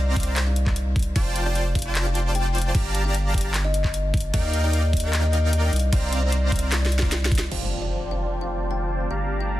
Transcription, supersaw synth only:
Already playing: C4 C5 D5 F5 A#5
0.27 C4 C5 D5 F5 A#5
1.16 F4 C5 D5 G5 A5
1.46 F4 C5 D5 G5 A5
1.85 F4 C5 D5 G5 A5
2.75 G4 D5 F5 A5 A#5
3.05 G4 D5 F5 A5 A#5
3.45 G4 D5 F5 A5 A#5
4.34 D#4 A#4 D5 F5 G5
4.64 D#4 A#4 D5 F5 G5
5.04 D#4 A#4 D5 F5 G5
5.93 C4 C5 D5 F5 A#5
6.23 C4 C5 D5 F5 A#5
6.62 C4 C5 D5 F5 A#5
7.02 C4 C5 D5 F5 A#5
7.51 F4 C5 D5 G5 A5
9.10 G4 D5 F5 A5 A#5

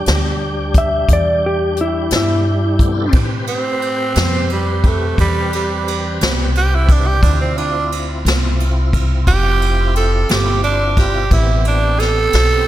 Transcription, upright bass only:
0.08 D2
1.09 E2
2.12 G2
3.13 A2
4.16 F2
5.19 E2
6.22 C2
7.23 D2
8.25 C2
9.27 F1
10.30 G1
11.31 A1
12.34 B1

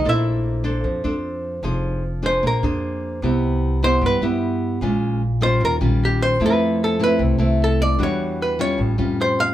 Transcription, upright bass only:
0.05 A#1
0.84 F2
1.04 F2
1.63 F1
2.43 A#1
2.63 F2
3.22 C2
4.01 G2
4.21 G2
4.81 A#1
5.60 D#2
5.81 A#1
6.40 F2
7.19 C2
7.39 C2
7.99 E2
8.78 A1
8.98 F2

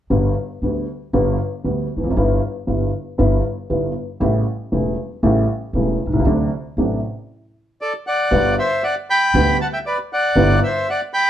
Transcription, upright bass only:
0.10 G1
0.62 D2
1.13 G1
1.65 D2
1.97 E1
2.03 F1
2.10 F#1
2.17 G1
2.68 G1
3.19 G1
3.70 G1
4.21 A1
4.72 E1
5.23 A1
5.73 E1
6.06 B1
6.12 C2
6.19 C#2
6.25 D2
6.77 A1
8.32 G1
9.34 D2
10.36 G1

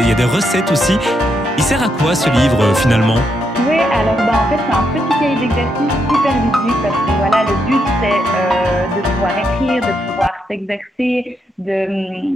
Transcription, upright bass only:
0.03 A#1
0.28 muted upright bass stroke
0.41 F2
0.67 D2
0.81 G1
1.06 muted upright bass stroke
1.20 A#1
1.60 F1
1.84 muted upright bass stroke
1.99 C2
2.23 A1
2.37 D#2
2.63 muted upright bass stroke
2.77 F1
3.02 muted upright bass stroke
3.15 A#1
3.54 F2
3.80 D2
3.94 G1
4.18 muted upright bass stroke
4.32 A#1
4.72 F1
5.11 C2
5.36 A1
5.51 D#2
5.76 muted upright bass stroke
5.90 F1
6.15 muted upright bass stroke
6.30 F1
6.54 muted upright bass stroke
6.68 C2
6.94 A1
7.08 D#2
7.34 muted upright bass stroke
7.47 F1
7.72 muted upright bass stroke
7.86 A#1
8.25 F2
8.50 D2
8.64 G1
8.90 muted upright bass stroke
9.05 A#1
9.43 A#1
9.82 F2
10.08 D2
10.22 G1

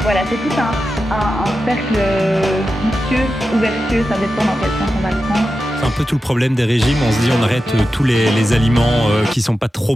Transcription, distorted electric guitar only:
0.00 D3 A3
0.25 D3 A3
0.48 D3 A3
0.71 D3 A3 D4
0.97 D3 A3
1.20 D3 A3
1.45 D3 A3
1.68 D3 A3 D4
1.94 A2 E3 A3
2.18 A2 E3
2.42 G2 D3 G3
2.66 G2 D3 G3
2.92 D3 A3 D4
3.16 D3 A3
3.41 D3 A3
3.63 D3 A3 D4
3.89 D3 A3
4.12 D3 A3
4.37 D3 A3
4.61 D3 A3 D4
4.85 D3 A3
5.09 D3 A3
5.33 D3 A3
5.57 D3 A3 D4
6.81 D3 D4
7.18 F3 F4
7.42 muted distorted electric guitar stroke
7.53 muted distorted electric guitar stroke
7.66 A3 A4
7.78 muted distorted electric guitar stroke
8.14 G3 G4
8.26 C4 C5
8.39 muted distorted electric guitar stroke
8.50 D3
8.74 D3 D4
9.11 F3 F4

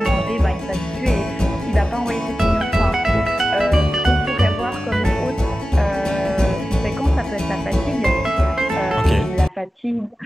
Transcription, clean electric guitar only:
0.06 C#5
2.40 E5
2.61 F#5
2.73 E5
2.94 F#5
3.05 E5
3.26 E5
3.40 F#5
3.60 E5
3.73 D5
3.94 D5
4.05 F#5
4.27 C#5
4.39 D5
4.59 C#5
4.92 B4
5.05 A4
8.04 C5
8.25 E5
8.58 C5
8.70 A4
8.91 A4

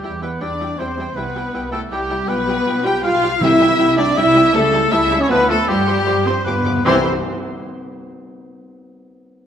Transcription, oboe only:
0.04 G4
0.23 B4
0.41 D5
0.79 C5
1.15 B4
1.72 A4
1.92 G4
2.29 B4
2.86 G5
3.04 F5
3.41 E5
3.99 D5
4.18 E5
4.55 A4
4.93 E5
5.22 C#5
5.31 B4
5.50 A4
5.69 G4
6.27 C5
6.44 B4
6.85 E4

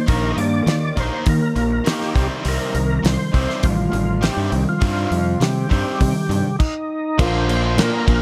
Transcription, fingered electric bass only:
0.08 A#1
0.37 G2
0.66 D#3
0.97 A#1
1.27 D#3
1.56 A#1
2.15 C2
2.45 C2
2.74 C2
3.04 C2
3.34 C2
3.64 A1
3.93 A1
4.37 G2
4.52 C2
4.81 G2
5.11 F2
5.40 C3
5.71 G2
6.01 C3
6.29 G2
7.19 A#1
7.77 A#2
8.07 A#1

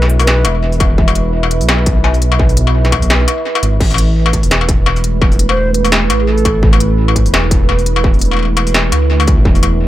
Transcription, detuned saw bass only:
Already playing: B1
0.20 B1
0.27 B1
0.45 E1
0.98 E1
1.61 B1
3.02 B1
3.10 B1
3.63 G#1
3.80 A1
4.43 E1
5.84 E1
5.92 E1
6.10 A1
6.63 A1
7.26 E1
8.67 E1
8.75 E1
8.92 D2
9.38 A1
9.45 E1

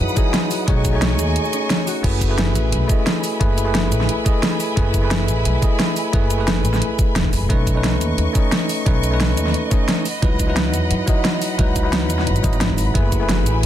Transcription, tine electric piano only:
Already playing: F#3 D#4 E4 B4
0.15 F#3 D#4 E4 D#5
0.67 A3 D#4 G#4 C#5
0.92 A3 D#4 G#4 C#5
2.03 A3 E4 G#4 B4
2.28 A3 E4 G#4 B4
2.88 A3 E4 G#4 D#5
3.39 A3 E4 G#4 B4
3.65 A3 E4 G#4 B4
4.24 A3 E4 G#4 D#5
4.76 A3 E4 G#4 B4
5.02 A3 E4 G#4 B4
5.61 A3 E4 G#4 D#5
6.13 A3 E4 G#4 B4
6.38 A3 E4 G#4 B4
7.49 A3 C#4 D#4 B4
7.74 A3 C#4 D#4 B4
8.33 A3 C#4 D#4 D#5
8.86 A3 C#4 D#4 B4
9.11 A3 C#4 D#4 B4
9.71 A3 C#4 D#4 D#5
10.22 F#3 D#4 E4 B4
10.47 F#3 D#4 E4 B4
11.06 F#3 D#4 E4 D#5
11.58 F#3 D#4 E4 B4
11.83 F#3 D#4 E4 B4
12.42 F#3 D#4 E4 D#5
12.94 A3 E4 G#4 B4
13.20 A3 E4 G#4 B4

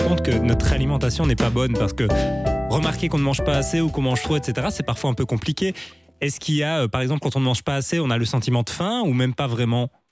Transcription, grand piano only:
Already playing: E4 C5
0.32 G3 A3 E4
1.74 D4 B4
2.09 E3 B3 D4 G4 D5
2.45 G4 E5
3.39 F#4 D5
3.54 G4 E5
4.10 A4 F#5
4.24 B4 G5
4.60 F#4 D5
4.95 A4 E5
5.68 F#3 C4 E4

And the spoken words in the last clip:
compte que notre alimentation n'est pas bonne? Parce que remarquer qu'on ne mange pas assez ou qu'on mange trop, etc., c'est parfois un peu compliqué. Est-ce qu'il y a, euh, par exemple, quand on ne mange pas assez, on a le sentiment de faim ou même pas vraiment?